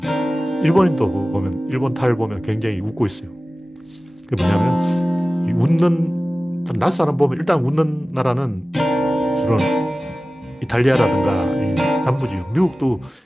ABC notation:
X:1
M:4/4
L:1/16
Q:"Swing 16ths" 1/4=110
K:Cdor
V:1 name="Clean electric guitar"
[E,CDB]16- | [E,CDB]16 | [F,CEA]16- | [F,CEA]16 |
[E,CDB]6 [E,CDB] z8 z | [E,CDB]6 [E,CDB] z8 z |]
V:2 name="Sub bass" clef=bass
z16 | z16 | z16 | z16 |
C,,2 z C,,2 z G,,,2 z C,, z2 C,, z C,, z | C,,2 z C,,2 z G,,,2 z C,, z2 C,, z C,, z |]